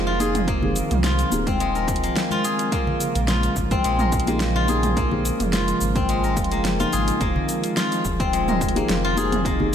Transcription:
Already playing: F1 D#3 F3 G#3 A#3 C4 F4 G#4 A#4
0.07 F4
0.19 A#3 D#4 G#4, closed hi-hat, cabasa
0.35 closed hi-hat, mid tom, high conga, cabasa
0.48 A#3, kick, closed hi-hat, cabasa
0.61 A#3 D#4 G#4, high conga, low conga
0.76 closed hi-hat, cabasa
0.91 C2, closed hi-hat, mid tom, cabasa
1.04 F4, snare, closed hi-hat, cabasa
1.19 closed hi-hat, cabasa
1.31 D#1 A#3 D#4 G#4, cabasa
1.47 C4, kick, closed hi-hat, high conga, cabasa
1.60 G#3, closed hi-hat, cabasa
1.75 A#4, cabasa
1.88 kick, closed hi-hat, high bongo, cabasa
1.96 closed hi-hat
2.03 A#3, closed hi-hat, cabasa
2.16 snare, closed hi-hat, cabasa
2.31 F4, high conga, cabasa
2.45 G#4, closed hi-hat, cabasa
2.59 closed hi-hat, high bongo, cabasa
2.72 C#3 A#3 F4, kick, closed hi-hat, cabasa
2.87 low conga
3.00 closed hi-hat, high bongo, cabasa
3.15 A#1, closed hi-hat, cabasa
3.28 F4, snare, closed hi-hat, cabasa
3.43 closed hi-hat, cabasa
3.56 G#1, kick, cabasa
3.71 C4, kick, closed hi-hat, cabasa
3.84 A#1 G#3, closed hi-hat, cabasa
3.99 A#4, mid tom, cabasa
4.12 kick, closed hi-hat, cabasa
4.20 closed hi-hat
4.26 A#3 D#4 G#4, closed hi-hat, high conga, cabasa
4.40 snare, closed hi-hat, cabasa
4.56 F4
4.68 A#3 D#4 G#4, closed hi-hat, cabasa
4.83 closed hi-hat, mid tom, high conga, cabasa
4.97 A#3, kick, closed hi-hat, cabasa
5.10 A#3 D#4 G#4, high conga, low conga
5.25 closed hi-hat, high bongo, cabasa
5.40 F1, closed hi-hat, mid tom, cabasa
5.53 F4, snare, closed hi-hat, cabasa
5.68 closed hi-hat, cabasa
5.81 G#1, cabasa
5.96 C4, kick, closed hi-hat, high conga, cabasa
6.09 G#3, closed hi-hat, cabasa
6.24 A#4, cabasa
6.37 F1, kick, closed hi-hat, high bongo, cabasa
6.44 closed hi-hat
6.51 A#3, closed hi-hat, cabasa
6.65 snare, closed hi-hat, cabasa
6.79 A#3 D#4 F4 A#4, high conga, cabasa
6.93 G#1 G#4, closed hi-hat, cabasa
7.08 closed hi-hat, high bongo, cabasa
7.20 F1 D#3 A#3 C4, kick, closed hi-hat, cabasa
7.36 low conga
7.49 closed hi-hat, high bongo, cabasa
7.64 closed hi-hat, cabasa
7.77 F4, snare, closed hi-hat, cabasa
7.92 closed hi-hat, cabasa
8.05 D#1, kick, cabasa
8.20 C4, kick, closed hi-hat, cabasa
8.33 G#3, closed hi-hat, cabasa
8.48 A#4, mid tom, cabasa
8.61 kick, closed hi-hat, cabasa
8.69 closed hi-hat
8.74 A#3 D#4 G#4, closed hi-hat, high conga, cabasa
8.89 F1, snare, closed hi-hat, cabasa
9.05 F4
9.16 A#3 D#4 G#4, closed hi-hat, cabasa
9.32 closed hi-hat, mid tom, high conga, cabasa
9.45 A#3 D#4, kick, closed hi-hat, cabasa
9.59 A#3 D#4 G#4, high conga, low conga

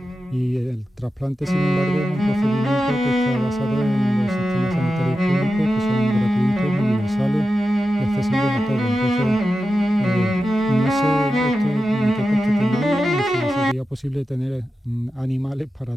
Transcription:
Already playing: F#3
1.44 F#3
2.18 G#3
2.42 A3
2.66 C#4
2.90 B3
3.37 A3
3.81 G#3
4.28 F#3
4.73 E3
5.17 F#3
5.42 G#3
5.65 A3
6.11 G#3
6.56 F#3
6.80 A3
7.01 G#3
8.33 C#4
8.57 A3
8.79 B3
9.22 A3
9.42 F#3
9.63 G#3
10.04 F#3
10.45 A3
10.87 C#4
11.33 B3
11.56 G#3
11.76 A3
12.19 G#3
12.60 A3
12.73 B3
12.82 D4
12.92 C#4
12.98 D4
13.05 F4
13.13 F#4
13.19 G#4
13.27 F#4
13.34 F4
13.43 D4
13.50 C#4

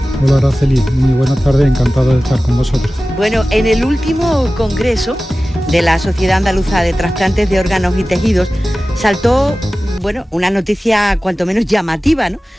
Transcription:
0.03 D#4, tambourine
0.14 muted conga, high conga, low conga
0.27 A#1 F#4, tambourine, darbuka tek
0.38 kick, tambourine, darbuka dum
0.52 G#4, tambourine, darbuka ka, muted conga, high conga
0.63 D#1
0.76 D#4, tambourine, muted conga
0.87 kick, cross-stick
1.01 D#1 F#4, tambourine, muted conga
1.13 F#4
1.26 tambourine, muted conga, darbuka ka, darbuka tek
1.37 D#1 D#4, kick, tambourine, darbuka dum
1.51 tambourine
1.61 F#4, darbuka ka, muted conga, high conga
1.75 D#1, tambourine, darbuka tek, high conga
1.86 A#4, kick, cross-stick, tambourine, muted conga
2.00 D#4, tambourine
2.10 kick, muted conga, high conga, low conga
2.25 A#1 F#4, tambourine, darbuka tek
2.35 kick, tambourine, low conga
2.49 G#4, tambourine, muted conga, low conga
2.60 D#1
2.73 D#4, tambourine, muted conga, low conga
2.84 kick, cross-stick, tambourine
2.98 D#1 F#4, tambourine, darbuka ka, muted conga
3.09 F#4, high conga
3.23 tambourine, muted conga, darbuka ka
3.33 D#1 D#4, kick, tambourine, darbuka dum
3.48 tambourine
3.58 F#4, muted conga, high conga
3.72 D#1, tambourine, darbuka tek, high conga
3.83 A#4, kick, cross-stick, tambourine
3.96 D#4, tambourine
4.07 muted conga, high conga, low conga
4.21 A#1 F#4, tambourine, darbuka tek
4.32 kick, tambourine, darbuka dum
4.45 G#4, tambourine, darbuka ka, muted conga, high conga
4.57 D#1
4.70 D#4, tambourine, muted conga
4.81 kick, cross-stick, tambourine
4.95 D#1 F#4, tambourine, muted conga
5.06 F#4
5.19 tambourine, darbuka ka, muted conga, darbuka tek
5.30 D#1 D#4, kick, tambourine, darbuka dum
5.45 tambourine
5.54 F#4, darbuka ka, muted conga, high conga
5.69 D#1, tambourine, high conga, darbuka tek
5.79 A#4, kick, cross-stick, muted conga
5.93 D#4, tambourine
6.03 kick, muted conga, high conga, low conga
6.18 A#1 F#4, tambourine, darbuka tek
6.29 kick, tambourine, low conga
6.42 G#4, tambourine, muted conga, low conga
6.53 D#1
6.67 D#4, tambourine, muted conga, low conga
6.78 kick, cross-stick, tambourine
6.91 D#1 F#4, tambourine, muted conga, darbuka ka
7.02 F#4, high conga
7.16 tambourine, darbuka ka, muted conga
7.27 G#1 G#4, kick, tambourine, darbuka dum
7.41 tambourine
7.51 C5, muted conga, high conga
7.65 G#1, tambourine, darbuka tek, high conga
7.76 kick, cross-stick, tambourine
7.90 G#4, tambourine
8.00 muted conga, high conga, low conga
8.15 D#2 C5, tambourine, darbuka tek
8.25 kick, tambourine, darbuka dum
8.39 C5, tambourine, muted conga, darbuka ka, high conga
8.50 G#1
8.64 G#4, tambourine, muted conga
8.75 D#5, kick, cross-stick
8.89 G#1 C5, tambourine, muted conga
8.99 C5
9.13 tambourine, muted conga, darbuka ka, darbuka tek
9.23 G#1 G#4, kick, tambourine, darbuka dum
9.38 tambourine
9.48 C5, darbuka ka, muted conga, high conga
9.62 G#1, tambourine, high conga, darbuka tek
9.73 kick, cross-stick, tambourine, muted conga
9.87 G#4, tambourine

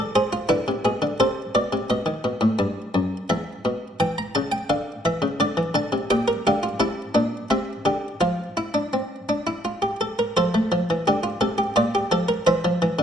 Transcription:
Already playing: E3 A4
0.16 G#4 C5
0.33 F4
0.49 D3 E4 B4
0.68 C3
0.85 B2 G#4
1.02 D3
1.20 C3 A4 C5
1.55 B2 D5
1.73 C3
1.90 B2 D#5
2.06 D#3
2.24 B2
2.41 A2
2.59 G2
2.94 F#2
3.30 E2 E5
3.65 B2
4.00 E3 G5
4.18 A#5
4.35 C#3 A5
4.52 G5
4.70 D3 F5
5.05 E3 E5
5.22 C#3
5.40 D3 D5
5.57 E3
5.74 D3 A5
5.92 C3
6.10 A#2 G4 G5
6.28 A#4
6.47 D3 G4 F5
6.63 F4
6.80 C3 E4 A5
7.15 A#2 D4
7.50 C3 C4 E5
7.85 D3 G4
8.21 F3 F4 F5
8.57 E4
8.74 D4
8.93 C4
9.29 D4
9.47 E4
9.65 F4
9.82 G4
10.01 A4
10.19 A#4
10.37 F3 A4 C5
10.54 A3
10.72 F3
10.90 E3
11.07 D3 G4
11.23 F4
11.41 C3 A4
11.58 G4
11.76 A#2 F4 D5
11.95 G4
12.11 F3 A4
12.28 A#4
12.47 E3 C5 E5
12.65 F3
12.82 E3
12.99 D3

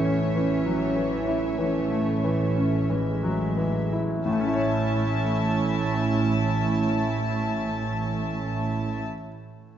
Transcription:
Already playing: A1 A2 E3 A3 C#4 C#5 E5
0.05 C#4
0.35 E3
0.65 F#3
0.96 E3
1.28 E4
1.58 E3 A3
1.91 A3
2.24 E3
2.56 C#4
2.90 E3 G#3
3.23 F#3
3.57 E3
3.93 E4
4.25 A1 A2 A3 C#4 E4 E5 A5
4.33 A3
4.40 C#4
4.47 E4
4.53 C#5

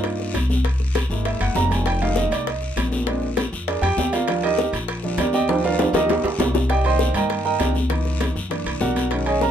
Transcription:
Already playing: G2 A#3 D4 D#4 F4
0.04 high bongo, high conga, high timbale, long guiro
0.20 high bongo, high conga
0.34 C2, high bongo, low bongo, high conga, high timbale, short guiro
0.50 high bongo, high conga, short guiro
0.65 high bongo, high conga, high timbale, long guiro
0.80 high bongo, high conga
0.95 high bongo, high conga, high timbale, short guiro
1.10 G#1 G#3 A#3 E4, high conga, short guiro
1.25 E5, high bongo, high conga, high timbale, long guiro
1.40 F#1 F#5, high bongo, high conga, high timbale
1.55 F1 A#5, high bongo, low bongo, high conga, low timbale, short guiro
1.71 G#5, high bongo, high conga, high timbale, short guiro
1.86 G5, high bongo, high conga, high timbale, long guiro
2.01 G3 G#3 A#3 D#4 F5, high bongo, high conga, high timbale
2.16 D#5, high bongo, high conga, short guiro
2.31 C2 D5, high conga, high timbale, short guiro
2.47 D#5, high bongo, high conga, high timbale, long guiro
2.62 high bongo, high conga
2.76 A#1, high bongo, low bongo, high conga, high timbale, short guiro
2.92 high bongo, high conga, short guiro
3.06 G#3 C4 D4, high bongo, high conga, high timbale, long guiro
3.22 high bongo, high conga
3.37 high bongo, high conga, high timbale, short guiro
3.53 F2, short guiro
3.68 D4 G#4 A#4 D5, high bongo, high conga, high timbale, long guiro
3.82 F2 G4 G5, high bongo, high conga, high timbale
3.97 D#2, high bongo, low bongo, high conga, low timbale, short guiro
4.13 F4 A#4 D5 F5, high bongo, high conga, high timbale, short guiro
4.28 F3 G3 D4, high bongo, high timbale, long guiro
4.43 D#4 G4 A#4 D#5, high bongo, high conga, high timbale
4.58 high bongo, high conga, short guiro
4.73 A#1, high conga, high timbale, short guiro
4.88 high bongo, high conga, high timbale, long guiro
5.03 F3 G3 D4, high bongo, high conga
5.17 D#2 D4 G4 A#4 D5, high bongo, low bongo, high conga, high timbale, short guiro
5.33 G4 D5 D#5 G5, high bongo, high conga, short guiro
5.48 F3 G3 D4, high bongo, high conga, high timbale, long guiro
5.64 F4 A#4 D5 F5, high bongo, high timbale
5.79 high bongo, high conga, high timbale, short guiro
5.93 D#2 F3 G3 D4 D#4 G4 A#4 D#5, high bongo, low timbale, short guiro
6.09 low bongo, high conga, low timbale, long guiro
6.23 D2, low bongo, high conga, low timbale
6.39 C2, low bongo, high conga, low timbale, short guiro
6.54 low bongo, high conga, low timbale, short guiro
6.69 G4 D5 D#5 G5, high bongo, high conga, high timbale, long guiro
6.84 D#3 A#3 C5 D5 D#5 G5 C6, high bongo, high conga, high timbale
6.99 high bongo, high conga, short guiro
7.14 G2 A#4 D#5 G5 A#5, high conga, low conga, high timbale, short guiro
7.30 high bongo, high conga, high timbale, long guiro
7.45 A#4 D#5 G5 A#5, high bongo, high conga
7.60 C#2 D#3 A#3 D4, high bongo, low bongo, high conga, high timbale, low timbale, short guiro
7.75 high bongo, high conga, short guiro
7.89 E3 B3 D#4, high bongo, high timbale, long guiro
8.05 high bongo, high conga
8.21 high bongo, high conga, high timbale, short guiro
8.36 F#2, short guiro
8.50 E3 A#3 D4, high bongo, high conga, high timbale, long guiro
8.65 C2, high bongo, high conga, high timbale
8.81 B1 F#4 A#4 D5 F#5, high bongo, low bongo, high conga, short guiro
8.96 high bongo, high conga, high timbale, short guiro
9.11 D#3 G#3 C#4, high bongo, high conga, high timbale, long guiro
9.26 G#4 C#5 D#5 G#5, high bongo, high conga, high timbale
9.41 A#4 A#5, high bongo, high conga, short guiro

